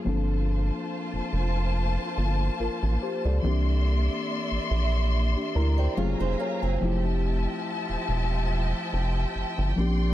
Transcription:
0.04 0.71 G1 loud
0.04 3.39 F3 medium
0.04 3.40 A#3 medium
0.04 5.93 A#3 medium
0.04 3.40 C4 medium
0.04 3.41 D4 medium
0.04 3.40 F4 medium
0.04 3.40 C5 medium
0.04 3.40 A5 medium
0.09 2.57 A4 medium
1.13 1.21 F1 soft
1.33 1.97 F1 medium
2.17 2.50 G1 medium
2.60 2.69 A1 soft
2.60 3.00 F4 medium
2.60 3.00 A#4 medium
2.83 2.97 A1 medium
3.02 3.24 G4 medium
3.02 3.24 C5 medium
3.25 3.39 C#2 medium
3.25 3.65 A4 medium
3.25 3.65 D5 medium
3.42 4.09 C2 loud
3.42 5.92 E3 medium
3.42 5.93 A#3 medium
3.42 5.94 C4 medium
3.42 5.10 D4 medium
3.42 5.95 D5 medium
3.42 5.95 E5 medium
3.42 5.95 C6 medium
3.47 5.11 G4 medium
4.51 4.59 A#1 soft
4.71 5.35 A#1 medium
5.36 5.55 D4 medium
5.36 5.54 G4 medium
5.55 5.87 D2 loud
5.55 5.78 E4 medium
5.55 5.77 A#4 medium
5.55 5.77 A#5 medium
5.78 6.19 G4 medium
5.78 6.18 C5 medium
5.78 5.96 D5 medium
5.78 5.96 G5 medium
5.97 6.15 F#1 loud
5.97 6.81 F#3 medium
5.97 6.04 A3 medium
5.97 6.82 C#4 medium
5.97 6.19 F4 medium
5.97 6.82 F4 medium
5.97 6.83 G#4 medium
5.97 6.19 C#5 medium
5.97 6.81 F5 medium
5.97 6.37 F5 medium
5.97 6.81 G#5 medium
5.97 6.81 A#5 medium
6.04 6.85 A#3 medium
6.20 6.35 F1 medium
6.20 6.39 D#4 medium
6.20 6.39 C5 medium
6.40 6.62 C#4 medium
6.40 6.61 A#4 medium
6.40 6.79 C#5 medium
6.62 6.77 F#1 medium
6.62 7.03 C4 medium
6.62 7.03 G#4 medium
6.80 7.46 F1 loud
6.80 9.73 F3 medium
6.80 9.75 F3 medium
6.80 9.73 A3 medium
6.80 9.74 C4 medium
6.80 9.75 E4 medium
6.80 9.75 E5 medium
6.80 10.13 G5 medium
6.80 9.75 A5 medium
6.85 9.75 G4 medium
7.89 7.97 E1 soft
8.08 8.73 E1 medium
8.93 9.25 F1 medium
9.35 9.44 G1 soft
9.58 9.73 G1 loud
9.76 10.13 A#1 medium
9.76 10.13 F3 medium
9.76 10.13 A#3 medium
9.76 10.13 C4 medium
9.76 9.85 C#4 medium
9.76 10.13 D5 medium
9.76 10.13 C6 medium
9.80 10.13 G4 medium
9.86 10.13 D4 medium

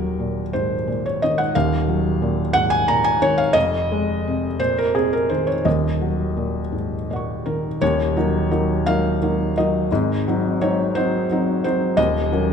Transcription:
0.00 1.50 D#1 medium
0.00 1.50 D#2 medium
0.00 0.40 F#3 soft
0.00 0.53 A#4 medium
0.20 0.74 A#2 soft
0.53 0.88 G#2 soft
0.53 1.04 C5 medium
0.88 1.41 A#2 soft
1.06 1.22 C#5 medium
1.22 1.76 D#3 medium
1.22 1.39 D#5 medium
1.38 1.55 F#5 medium
1.55 3.51 D#1 medium
1.55 3.52 D#2 medium
1.55 2.55 F5 loud
1.88 2.41 F#3 medium
2.22 2.75 A#2 medium
2.53 2.87 G#2 medium
2.53 2.71 F#5 loud
2.70 2.87 G#5 loud
2.88 3.42 A#2 medium
2.88 3.05 A#5 loud
3.04 3.21 G#5 loud
3.22 3.55 D#3 medium
3.22 3.38 C#5 loud
3.38 3.55 F5 loud
3.53 5.61 F1 medium
3.53 5.62 F2 medium
3.53 4.58 D#5 loud
3.92 4.46 G#3 medium
4.27 4.82 C3 medium
4.60 4.95 A#2 medium
4.60 4.77 C5 loud
4.78 4.95 A#4 medium
4.95 5.52 C3 medium
4.95 5.12 G#4 medium
5.13 5.30 A#4 medium
5.29 5.66 D#3 soft
5.29 5.48 C5 medium
5.47 5.65 C#5 medium
5.65 7.76 D#1 medium
5.65 7.77 D#2 medium
5.65 6.73 D#5 medium
6.01 6.59 F#3 soft
6.37 6.95 A#2 soft
6.72 7.09 G#2 soft
7.10 7.67 A#2 soft
7.10 7.78 D#5 soft
7.10 7.79 F#5 soft
7.16 7.80 C#6 soft
7.46 7.81 D#3 soft
7.46 7.81 A#4 medium
7.81 8.15 D#1 medium
7.81 8.16 D#2 medium
7.81 8.86 C#5 loud
8.17 8.48 F#3 medium
8.17 8.48 A#3 medium
8.17 8.48 D#4 medium
8.51 8.82 F#3 medium
8.51 8.83 A#3 medium
8.51 8.83 D#4 medium
8.86 9.17 F#3 medium
8.86 9.17 A#3 medium
8.86 9.18 D#4 medium
8.86 9.55 F5 loud
9.22 9.52 F#3 soft
9.22 9.52 A#3 soft
9.22 9.53 D#4 medium
9.57 9.88 F#3 medium
9.57 9.88 A#3 medium
9.57 9.88 D#4 medium
9.57 10.61 D#5 medium
9.91 10.24 G#1 medium
9.91 10.25 G#2 medium
10.28 10.58 F#3 medium
10.28 10.58 C4 medium
10.28 10.58 D#4 medium
10.61 10.92 F#3 medium
10.61 10.92 C4 soft
10.61 10.92 D#4 medium
10.61 10.95 C#5 medium
10.95 11.26 F#3 medium
10.95 11.26 C4 medium
10.95 11.27 D#4 medium
10.95 11.63 C5 loud
11.31 11.61 F#3 medium
11.31 11.61 C4 medium
11.31 11.61 D#4 medium
11.64 11.95 F#3 medium
11.64 11.95 C4 medium
11.64 11.95 D#4 medium
11.64 11.98 C5 medium
11.97 12.30 D#1 medium
11.97 12.31 D#2 medium
11.97 12.53 D#5 loud
12.32 12.53 F#3 soft
12.32 12.53 A#3 medium
12.32 12.53 C#4 medium

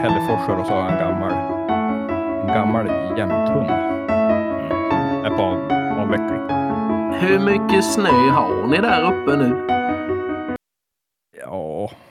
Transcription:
0.00 0.10 E4 soft
0.09 0.29 E3 soft
0.09 0.29 A5 medium
0.28 0.50 C#4 soft
0.28 0.69 G#5 medium
0.49 0.70 E4 soft
0.68 0.90 C#4 soft
0.68 0.89 F#5 medium
0.89 1.09 E3 medium
0.89 1.29 E5 medium
1.09 1.30 E4 soft
1.29 1.51 C#4 soft
1.29 1.53 G#5 medium
1.49 1.69 E4 soft
1.69 1.89 A3 medium
1.69 2.05 F#5 medium
1.89 2.10 C#4 soft
2.09 2.30 E4 soft
2.09 2.49 E5 medium
2.29 2.50 C#4 soft
2.48 2.69 A3 soft
2.48 2.85 F#5 medium
2.69 2.90 E4 soft
2.88 3.10 C#4 soft
2.88 3.13 D#5 medium
3.10 3.31 E4 soft
3.30 3.49 A3 soft
3.30 3.66 E5 medium
3.49 3.70 C#4 soft
3.68 3.90 E4 soft
3.68 4.09 F#5 medium
3.89 4.10 C#4 soft
4.08 4.29 A3 medium
4.08 4.29 E5 medium
4.29 4.51 E4 soft
4.29 4.71 D#5 medium
4.50 4.72 C#4 soft
4.71 4.91 E4 soft
4.71 4.91 C#5 medium
4.91 5.11 C#3 medium
4.91 5.67 A5 medium
5.11 5.32 C#4 soft
5.30 5.52 E4 soft
5.51 5.72 C#4 soft
5.70 5.90 C#3 soft
5.70 6.49 F#5 medium
5.90 6.11 A3 soft
6.09 6.31 E4 soft
6.29 6.51 C#4 soft
6.49 6.69 C#3 medium
6.49 7.69 G#5 medium
6.70 6.91 A3 soft
6.89 7.10 E4 soft
7.09 7.30 C#4 soft
7.29 7.49 C#3 medium
7.49 7.70 A3 soft
7.69 7.91 E4 soft
7.69 8.05 A5 medium
7.89 8.09 C#4 soft
8.09 8.29 B3 medium
8.09 8.57 B5 medium
8.30 8.51 D#4 soft
8.49 8.70 F#4 soft
8.69 8.90 D#4 soft
8.89 9.09 B3 medium
8.89 9.37 F#5 medium
9.09 9.30 F#4 soft
9.29 9.50 D#4 soft
9.49 9.70 F#4 soft
9.69 9.89 B3 medium
9.69 10.56 F#5 medium
9.89 10.10 D#4 medium
10.09 10.30 F#4 medium
10.29 10.50 D#4 soft
10.48 10.56 B3 medium

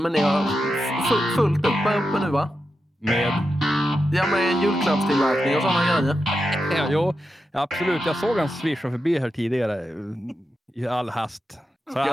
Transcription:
0.17 0.46 G2 medium
0.17 0.46 D3 medium
0.17 0.47 G3 loud
0.46 1.04 C3 medium
0.46 1.05 G3 medium
0.46 1.05 C4 loud
1.04 1.33 A#2 loud
1.04 1.34 F3 medium
1.04 1.34 A#3 loud
1.34 1.57 G2 medium
1.34 1.58 D3 medium
1.65 2.20 G2 medium
1.65 2.20 D3 loud
1.65 2.22 G3 medium
2.21 2.44 G2 medium
2.21 2.45 D3 medium
3.07 3.35 F2 medium
3.07 3.35 C3 loud
3.07 3.37 F3 loud
3.35 3.60 G2 medium
3.35 3.60 D3 medium
3.61 3.92 D3 medium
3.61 3.93 A3 loud
3.61 3.93 D4 loud
3.93 4.17 G2 medium
3.93 4.18 D3 medium
4.23 4.81 F3 loud
4.23 4.81 C4 loud
4.23 4.81 F4 loud
4.81 5.10 G2 loud
4.81 5.09 D3 medium
4.81 5.09 G3 loud
5.09 5.67 C3 loud
5.09 5.68 G3 loud
5.09 5.68 C4 loud
5.68 5.97 A#2 loud
5.68 5.98 F3 loud
5.68 5.98 A#3 loud
5.98 6.21 G2 medium
5.98 6.21 D3 medium
6.27 6.84 G2 loud
6.27 6.85 D3 medium
6.27 6.85 G3 loud
6.86 7.09 G2 medium
6.86 7.09 D3 medium
7.72 7.99 F2 medium
7.72 8.00 C3 loud
7.72 8.01 F3 loud
8.00 8.58 F2 medium
8.00 8.57 C3 loud
8.00 8.59 F3 loud
8.59 8.87 C3 medium
8.59 8.88 G3 loud
8.59 8.89 C4 medium
8.89 9.46 G2 medium
8.89 9.47 D3 loud
8.89 9.47 G3 loud

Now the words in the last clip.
men ni har fullt upp här uppe nu va? med Ja, med julklappstillverkning och sådana grejer. Ja, jo, absolut. Jag såg han svischa förbi här tidigare i all hast. Så jag Ja.